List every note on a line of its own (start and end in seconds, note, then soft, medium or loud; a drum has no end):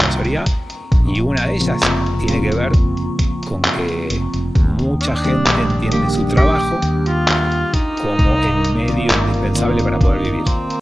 0.00 0.35 C2 loud
0.00 0.43 D#3 medium
0.00 0.43 G3 medium
0.00 0.44 A#3 medium
0.00 0.44 D4 medium
0.00 0.45 F4 medium
0.00 0.43 G5 medium
0.00 4.52 A#5 medium
0.00 0.43 D#6 medium
0.00 clap loud
0.00 closed hi-hat medium
0.25 closed hi-hat soft
0.46 4.52 C4 medium
0.46 4.51 C#6 medium
0.46 kick medium
0.46 closed hi-hat medium
0.70 closed hi-hat medium
0.92 1.72 A#1 loud
0.92 kick loud
0.92 closed hi-hat medium
1.15 closed hi-hat soft
1.37 closed hi-hat medium
1.60 2.23 C#3 medium
1.60 2.23 F3 medium
1.60 2.23 A#3 medium
1.60 2.23 C4 medium
1.60 2.23 F4 medium
1.60 closed hi-hat medium
1.82 3.08 F1 medium
1.82 clap loud
1.82 closed hi-hat medium
2.06 closed hi-hat soft
2.27 4.52 C#3 medium
2.27 4.53 F3 medium
2.27 4.53 A#3 medium
2.27 4.53 C4 medium
2.27 4.54 F4 medium
2.27 closed hi-hat medium
2.52 closed hi-hat medium
2.74 kick loud
2.74 closed hi-hat medium
2.97 closed hi-hat soft
3.19 kick medium
3.19 closed hi-hat medium
3.43 closed hi-hat medium
3.65 clap loud
3.65 closed hi-hat soft
3.88 closed hi-hat soft
4.10 4.26 F1 medium
4.10 closed hi-hat medium
4.34 4.49 F1 medium
4.34 closed hi-hat soft
4.55 5.35 D#2 loud
4.55 7.70 D4 medium
4.55 7.70 G5 medium
4.55 7.70 D#6 medium
4.55 kick loud
4.55 closed hi-hat soft
4.79 closed hi-hat soft
5.01 5.10 D4 loud
5.01 closed hi-hat medium
5.08 5.17 C4 medium
5.16 5.92 D4 loud
5.24 5.86 D#3 medium
5.24 5.87 G3 medium
5.24 5.87 A#3 medium
5.24 5.87 D4 medium
5.24 5.87 G4 medium
5.24 closed hi-hat soft
5.46 6.72 A#1 medium
5.46 clap loud
5.46 closed hi-hat medium
5.70 closed hi-hat soft
5.91 7.71 D#3 medium
5.91 7.71 G3 medium
5.91 7.71 A#3 medium
5.91 7.72 D4 medium
5.91 6.08 G4 loud
5.91 7.72 G4 medium
5.91 closed hi-hat medium
6.15 closed hi-hat medium
6.37 6.99 G4 loud
6.37 kick loud
6.37 closed hi-hat soft
6.61 closed hi-hat soft
6.82 7.62 D#2 medium
6.82 closed hi-hat medium
6.99 7.08 G4 medium
7.06 7.75 F4 loud
7.06 closed hi-hat medium
7.28 clap loud
7.28 closed hi-hat soft
7.52 closed hi-hat soft
7.73 9.29 D#4 loud
7.73 10.80 A#4 medium
7.73 10.80 F5 medium
7.73 10.80 A#5 medium
7.73 10.80 D6 medium
7.73 kick medium
7.73 closed hi-hat medium
7.97 closed hi-hat soft
8.19 8.99 C2 loud
8.19 kick loud
8.19 closed hi-hat soft
8.43 closed hi-hat soft
8.65 closed hi-hat medium
8.87 9.50 D#3 medium
8.87 9.50 A#3 medium
8.87 9.50 C4 medium
8.87 9.51 F4 loud
8.87 9.50 D5 medium
8.87 closed hi-hat medium
9.10 10.35 G1 medium
9.10 clap loud
9.10 closed hi-hat medium
9.34 closed hi-hat soft
9.54 10.80 D#3 medium
9.54 10.80 A#3 medium
9.54 10.80 C4 medium
9.54 9.98 D#4 medium
9.54 10.80 F4 medium
9.54 10.80 D5 medium
9.54 closed hi-hat medium
9.79 closed hi-hat medium
10.01 10.48 D#4 loud
10.01 kick loud
10.01 closed hi-hat medium
10.25 closed hi-hat soft
10.46 10.80 C4 medium
10.46 kick medium
10.46 closed hi-hat medium
10.70 closed hi-hat medium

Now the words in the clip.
mayoría y una de ellas tiene que ver con que mucha gente entiende su trabajo como el medio indispensable para poder vivir.